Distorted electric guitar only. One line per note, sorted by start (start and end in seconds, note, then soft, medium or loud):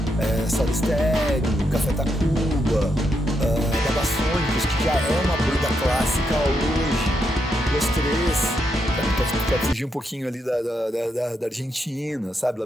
0.07 0.20 A2 medium
0.07 0.21 E3 medium
0.24 0.36 A2 medium
0.24 0.36 E3 medium
0.39 0.51 A2 medium
0.39 0.52 E3 medium
0.55 0.66 A2 medium
0.55 0.67 E3 medium
0.67 0.81 A2 medium
0.67 0.82 E3 medium
0.83 0.97 A2 medium
0.83 0.97 E3 medium
1.00 1.13 A2 medium
1.00 1.12 E3 medium
1.15 1.28 G2 medium
1.15 1.28 D3 medium
1.15 1.29 G3 loud
1.30 1.43 G2 medium
1.30 1.43 D3 medium
1.44 1.57 G2 medium
1.44 1.58 D3 medium
1.60 1.72 G2 medium
1.60 1.73 D3 medium
1.73 1.87 G2 medium
1.73 1.88 D3 medium
1.90 2.03 G2 medium
1.90 2.03 D3 medium
2.06 2.19 G2 medium
2.06 2.19 D3 medium
2.21 2.34 G2 medium
2.21 2.34 D3 medium
2.36 2.49 G2 medium
2.36 2.50 D3 medium
2.51 2.64 G2 medium
2.51 2.65 D3 medium
2.65 2.79 G2 medium
2.65 2.80 D3 medium
2.82 2.95 G2 medium
2.82 2.95 D3 medium
2.98 3.11 G2 medium
2.98 3.11 D3 medium
3.13 3.26 G2 medium
3.13 3.26 D3 medium
3.27 3.40 G2 medium
3.27 3.41 D3 medium
3.42 3.55 G2 medium
3.42 3.55 D3 medium
3.56 3.70 G2 medium
3.56 3.71 D3 medium
3.72 3.89 A2 medium
3.72 3.89 E3 loud
3.72 3.88 A3 loud
3.89 4.03 A2 medium
3.89 4.04 E3 medium
3.89 4.04 A3 medium
4.04 4.18 A2 medium
4.04 4.17 E3 medium
4.04 4.17 A3 loud
4.18 4.31 A2 medium
4.18 4.32 E3 medium
4.18 4.32 A3 loud
4.32 4.49 A2 medium
4.32 4.49 E3 medium
4.32 4.49 A3 medium
4.50 4.63 A2 medium
4.50 4.63 E3 medium
4.50 4.64 A3 loud
4.64 4.78 A2 medium
4.64 4.78 E3 medium
4.64 4.78 A3 loud
4.79 4.95 D3 medium
4.79 4.94 A3 loud
4.79 4.94 D4 loud
4.96 5.09 D3 medium
4.96 5.10 A3 loud
4.96 5.10 D4 loud
5.10 5.25 D3 medium
5.10 5.25 A3 medium
5.10 5.24 D4 medium
5.25 5.39 D3 medium
5.25 5.40 A3 medium
5.25 5.41 D4 medium
5.40 5.56 D3 loud
5.40 5.56 A3 loud
5.40 5.56 D4 loud
5.57 5.70 D3 medium
5.57 5.71 A3 medium
5.57 5.71 D4 loud
5.71 5.86 D3 medium
5.71 5.85 A3 loud
5.71 5.85 D4 loud
5.86 6.00 D3 medium
5.86 6.00 A3 medium
5.86 6.00 D4 loud
6.01 6.14 E2 loud
6.01 6.13 B2 loud
6.01 6.13 E3 loud
6.15 6.29 E2 medium
6.15 6.29 B2 loud
6.15 6.29 E3 loud
6.30 6.45 E2 medium
6.30 6.45 B2 medium
6.30 6.44 E3 medium
6.45 6.59 E2 medium
6.45 6.59 B2 medium
6.45 6.61 E3 loud
6.60 6.75 E2 loud
6.60 6.74 B2 loud
6.60 6.74 E3 loud
6.75 6.89 E2 medium
6.75 6.89 B2 medium
6.75 6.90 E3 medium
6.90 7.06 E2 medium
6.90 7.05 B2 loud
6.90 7.05 E3 loud
7.06 7.19 E2 medium
7.06 7.20 B2 medium
7.06 7.20 E3 medium
7.20 7.35 E2 medium
7.20 7.34 B2 medium
7.20 7.35 E3 loud
7.36 7.52 B2 loud
7.36 7.51 F#3 medium
7.36 7.50 B3 loud
7.51 7.65 B2 medium
7.51 7.66 F#3 medium
7.51 7.67 B3 medium
7.66 7.82 B2 medium
7.66 7.81 F#3 medium
7.66 7.80 B3 loud
7.81 7.95 B2 medium
7.81 7.96 F#3 loud
7.81 7.96 B3 loud
7.96 8.12 B2 medium
7.96 8.12 F#3 loud
7.96 8.10 B3 medium
8.12 8.26 B2 medium
8.12 8.27 F#3 loud
8.12 8.27 B3 loud
8.27 8.43 B2 medium
8.27 8.43 F#3 loud
8.27 8.42 B3 loud
8.43 8.57 B2 medium
8.43 8.58 F#3 medium
8.43 8.57 B3 medium
8.58 8.73 A2 medium
8.58 8.73 E3 loud
8.58 8.73 A3 loud
8.73 8.87 A2 medium
8.73 8.88 E3 medium
8.73 8.88 A3 medium
8.89 9.03 A2 medium
8.89 9.02 E3 medium
8.89 9.02 A3 medium
9.03 9.18 A2 medium
9.03 9.19 E3 medium
9.03 9.19 A3 loud
9.19 9.33 A2 medium
9.19 9.33 E3 medium
9.19 9.33 A3 medium
9.34 9.47 A2 medium
9.34 9.47 E3 loud
9.34 9.49 A3 medium
9.48 9.63 A2 medium
9.48 9.63 E3 medium
9.48 9.63 A3 loud
9.64 9.73 D3 loud
9.64 9.73 A3 loud
9.64 9.73 D4 loud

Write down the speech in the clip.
é, Soda Stereo, Café Tacuba, uh, Babassônicos, que já é uma banda clássica hoje, Los Três, sabe, para fugir um pouquinho ali da, da, da, da Argentina, sabe, La